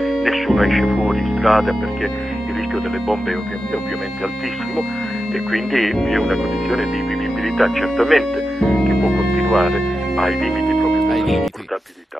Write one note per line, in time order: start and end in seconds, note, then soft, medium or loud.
0.00 0.45 A#1 soft
0.00 0.46 C#4 soft
0.00 0.48 C#4 medium
0.00 0.46 D#4 soft
0.00 0.46 G4 soft
0.00 0.47 A#4 soft
0.49 5.91 C2 soft
0.49 0.98 C4 medium
0.49 5.91 C4 soft
0.49 5.91 D#4 soft
0.49 1.89 G#4 soft
0.49 5.91 G#4 soft
0.96 1.88 A#3 medium
1.86 2.33 C4 medium
1.86 5.95 C5 soft
2.31 3.24 A#3 medium
3.23 3.67 G#3 medium
3.67 4.61 C4 medium
4.59 5.06 A#3 medium
5.05 5.94 G#3 medium
5.93 8.58 A#1 soft
5.93 8.58 F3 soft
5.93 6.40 C#4 medium
5.93 8.58 F4 soft
5.93 8.59 G#4 soft
5.93 7.28 A#4 medium
6.39 7.31 C4 medium
7.29 7.75 A#3 medium
7.29 8.64 C#5 soft
7.73 8.64 C#4 medium
8.61 11.23 C2 soft
8.61 11.23 F3 soft
8.61 9.08 D#4 medium
8.61 11.24 F4 soft
8.61 11.24 A4 soft
8.61 9.96 C5 soft
9.07 9.97 F4 medium
9.96 10.42 C4 medium
9.96 11.25 C5 medium
10.41 11.28 D#4 medium
11.27 11.48 C#2 soft
11.27 11.48 F3 soft
11.27 11.48 C#4 medium
11.27 11.48 F4 soft
11.27 11.48 A#4 medium
11.27 11.48 A#4 soft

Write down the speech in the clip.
nessuno esce fuori strada perché il rischio delle bombe è, ovvi- è ovviamente altissimo e quindi vi è una condizione di vivibilità certamente che può continuare, ma ai limiti proprio della ai sopportabilità.